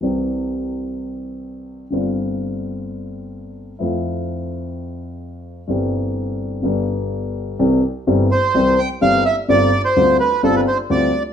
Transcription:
X:1
M:4/4
L:1/16
Q:1/4=127
K:C
V:1 name="Bandoneon"
z16 | z16 | z16 | z16 |
z6 c4 g2 f2 e2 | d3 c3 B2 A B c2 d3 z |]
V:2 name="Grand piano" clef=bass
[C,,C,E,G,CG]16 | [G,,,G,,D,G,CF]16 | [F,,F,A,CEF]16 | [G,,,G,,E,G,CG]8 [G,,,G,,D,G,B,G]8 |
[C,,C,E,G,CG]2 z2 [G,,,G,,E,G,CG]2 z2 [C,,C,E,G,CG]2 z2 [G,,,G,,E,G,CG]2 z2 | [G,,,G,,D,G,CF]2 z2 [D,,D,G,CF]2 z2 [G,,,G,,D,G,CF]2 z2 [D,,D,G,CF]2 z2 |]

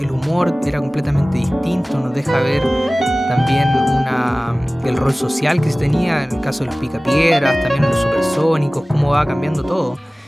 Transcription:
X:1
M:3/4
L:1/8
Q:"Swing" 1/4=162
K:Ador
V:1 name="Soprano saxophone"
z6 | z6 | B c2 e f2 | g4 z2 |
z6 | z6 | [K:Ebm] z2 d f e d | d4 z2 |
z6 |]
V:2 name="Grand piano"
F,,,2 [A,B,^CD] z [A,B,CD] z | [F,,,F,,]2 [A,B,^CD] z [A,B,CD] z | A,,,2 [A,B,CG] z [A,B,CG] z | [E,,,E,,]2 [A,B,CG] z [A,B,CG] z |
E,,,2 [A,B,CG] z [A,B,CG] z | [^A,,,D,]2 [^G,^A,DF] z [G,A,DF] z | [K:Ebm] [E,,E,]2 [G,DEF] z [G,DEF] z | [B,,,B,,]2 [G,DEF] z [G,DEF] z |
B,,,2 [G,DEF] z [G,DEF] z |]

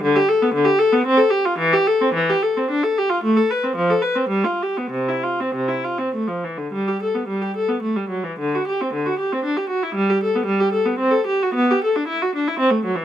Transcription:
X:1
M:3/4
L:1/16
Q:1/4=112
K:C
V:1 name="Viola"
D, G A B, D, G A B, C A G F | E, G A C E, G A C D A G F | A, A B C F, A B C G, F G B, | C, E F C C, E F C A, F, E, D, |
[K:G] G, G A B, G, G A B, A, G, F, E, | D, F G C D, F G C D G F E | G, G A B, G, G A B, C A G F | B, G A D E F D E C A, F, E, |]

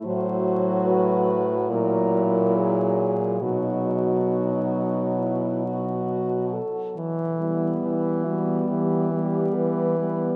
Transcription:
X:1
M:4/4
L:1/8
Q:1/4=69
K:Em
V:1 name="French horn"
c2 B2 ^A2 ^G2 | F6 z2 | z E2 F G2 B2 |]
V:2 name="French horn"
F4 E4 | ^D2 D2 E F2 A | z B,2 B,2 B,2 B, |]
V:3 name="French horn" clef=bass
F,4 F,4 | F,6- F, z | z G,2 G,2 G,2 G, |]
V:4 name="French horn" clef=bass
A,,4 ^A,,4 | B,,6- B,, z | E,2 E,2 E,2 E,2 |]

